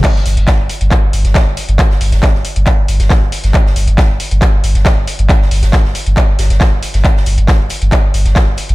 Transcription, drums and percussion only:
0.03 kick, clap, closed hi-hat, crash
0.15 snare
0.26 closed hi-hat, open hi-hat
0.37 closed hi-hat
0.47 kick, snare, clap, closed hi-hat
0.69 closed hi-hat, open hi-hat
0.81 closed hi-hat
0.91 kick, clap, closed hi-hat
1.13 closed hi-hat, open hi-hat
1.25 snare, closed hi-hat
1.35 kick, snare, clap, closed hi-hat
1.57 closed hi-hat, open hi-hat
1.69 closed hi-hat
1.79 kick, clap, closed hi-hat
1.90 snare
2.01 open hi-hat
2.12 snare, closed hi-hat
2.23 kick, snare, clap, closed hi-hat
2.34 snare
2.45 closed hi-hat, open hi-hat
2.56 closed hi-hat
2.66 kick, clap, closed hi-hat
2.88 closed hi-hat, open hi-hat
3.00 snare, closed hi-hat
3.10 kick, snare, clap, closed hi-hat
3.32 closed hi-hat, open hi-hat
3.44 snare, closed hi-hat
3.54 kick, clap, closed hi-hat
3.66 snare
3.76 closed hi-hat, open hi-hat
3.88 closed hi-hat
3.98 kick, snare, clap, closed hi-hat
4.20 closed hi-hat, open hi-hat
4.31 closed hi-hat
4.42 kick, clap, closed hi-hat
4.64 closed hi-hat, open hi-hat
4.75 snare, closed hi-hat
4.85 kick, snare, clap, closed hi-hat
5.07 closed hi-hat, open hi-hat
5.19 closed hi-hat
5.29 kick, clap, closed hi-hat
5.42 snare
5.51 open hi-hat
5.63 snare, closed hi-hat
5.73 kick, snare, clap, closed hi-hat
5.84 snare
5.95 closed hi-hat, open hi-hat
6.06 closed hi-hat
6.17 kick, clap, closed hi-hat
6.39 snare, closed hi-hat, open hi-hat
6.50 snare, closed hi-hat
6.61 kick, snare, clap, closed hi-hat
6.82 closed hi-hat, open hi-hat
6.94 snare, closed hi-hat
7.05 kick, clap, closed hi-hat
7.16 snare
7.26 closed hi-hat, open hi-hat
7.38 closed hi-hat
7.48 kick, snare, clap, closed hi-hat
7.69 closed hi-hat, open hi-hat
7.82 closed hi-hat
7.92 kick, clap, closed hi-hat
8.14 closed hi-hat, open hi-hat
8.25 snare, closed hi-hat
8.35 kick, snare, clap, closed hi-hat
8.57 closed hi-hat, open hi-hat
8.69 closed hi-hat

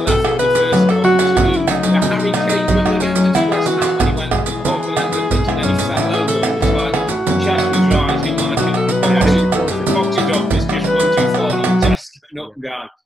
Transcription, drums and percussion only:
0.07 pandeiro, maracas, surdo
0.25 pandeiro, tamborim, maracas
0.39 pandeiro, maracas
0.55 pandeiro, maracas
0.73 pandeiro, tamborim, maracas, surdo
0.89 pandeiro, tamborim, maracas
1.04 pandeiro
1.19 pandeiro, tamborim, maracas
1.37 pandeiro, tamborim, maracas, surdo
1.54 pandeiro, maracas
1.68 pandeiro, tamborim, maracas
1.83 pandeiro, maracas
2.02 pandeiro, maracas, surdo
2.20 pandeiro, maracas
2.34 pandeiro, tamborim, maracas
2.49 pandeiro, maracas
2.68 pandeiro, maracas, surdo
2.86 pandeiro, tamborim, maracas
3.00 pandeiro, maracas
3.16 pandeiro, maracas
3.35 pandeiro, tamborim, maracas, surdo
3.52 pandeiro, tamborim, maracas
3.66 pandeiro, maracas
3.82 pandeiro, tamborim, maracas
4.00 pandeiro, tamborim, maracas, surdo
4.17 pandeiro, maracas
4.31 pandeiro, tamborim, surdo
4.46 pandeiro, maracas
4.65 pandeiro, maracas, surdo
4.83 pandeiro, maracas
4.97 pandeiro, tamborim, maracas
5.13 pandeiro, maracas
5.31 pandeiro, maracas, surdo
5.48 pandeiro, tamborim, maracas
5.63 pandeiro, maracas
5.79 pandeiro, maracas
5.97 pandeiro, tamborim, maracas, surdo
6.14 pandeiro, tamborim, maracas
6.28 pandeiro, maracas
6.43 pandeiro, tamborim, maracas
6.62 pandeiro, tamborim, maracas, surdo
6.79 pandeiro, maracas
6.94 pandeiro, tamborim
7.09 pandeiro, maracas
7.27 pandeiro, maracas, surdo
7.43 pandeiro, maracas
7.58 pandeiro, tamborim
7.73 pandeiro, maracas
7.91 pandeiro, maracas, surdo
8.09 pandeiro, tamborim, maracas
8.23 pandeiro
8.38 pandeiro, maracas
8.57 pandeiro, tamborim, maracas, surdo
8.74 pandeiro, tamborim, maracas
8.89 pandeiro, maracas
9.03 pandeiro, tamborim, maracas
9.21 pandeiro, tamborim, maracas, surdo
9.38 pandeiro, maracas
9.52 pandeiro, tamborim, maracas
9.68 pandeiro, maracas
9.87 pandeiro, maracas, surdo
10.03 pandeiro, maracas
10.18 pandeiro, tamborim
10.33 pandeiro, maracas
10.51 pandeiro, maracas, surdo
10.69 pandeiro, tamborim, maracas
10.84 pandeiro
11.00 pandeiro, maracas
11.18 pandeiro, tamborim, maracas, surdo
11.34 pandeiro, tamborim, maracas
11.50 pandeiro
11.64 pandeiro, tamborim, maracas
11.82 pandeiro, tamborim, maracas, surdo

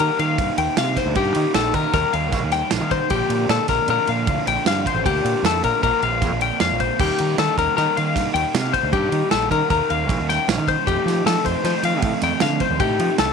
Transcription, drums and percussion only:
0.19 ride
0.38 kick, ride
0.58 ride
0.77 snare, ride
0.97 kick, snare, ride
1.15 kick, ride
1.35 ride
1.54 snare, ride
1.74 kick, ride
1.93 kick, snare, ride
2.13 ride
2.32 kick, snare, ride
2.52 snare, ride
2.71 snare, ride
2.91 kick, ride
3.10 kick, ride
3.30 ride
3.49 snare, ride
3.68 kick, snare, ride
3.88 ride
4.07 ride
4.27 kick, ride
4.47 ride
4.66 snare, ride
4.86 kick, ride
5.06 kick, ride
5.26 ride
5.45 snare, ride
5.64 kick, ride
5.83 kick, ride
6.02 ride
6.22 kick, snare, ride
6.41 ride
6.60 snare, ride
6.80 kick, ride
7.00 kick, crash
7.18 ride
7.38 snare, ride
7.58 kick, ride
7.78 snare, ride
7.97 ride
8.16 kick, snare, ride
8.36 ride
8.55 snare, ride
8.74 kick, ride
8.93 kick, ride
9.12 ride
9.31 snare, ride
9.51 kick, ride
9.70 kick, ride
9.90 ride
10.09 kick, ride
10.30 snare, ride
10.49 snare, ride
10.68 kick, ride
10.87 kick, ride
11.08 snare, ride
11.27 snare, ride
11.45 kick, ride
11.64 snare, ride
11.83 ride
12.02 kick, ride
12.22 snare, ride
12.40 snare, ride
12.60 kick, ride
12.80 kick, ride
13.00 ride
13.18 snare, ride

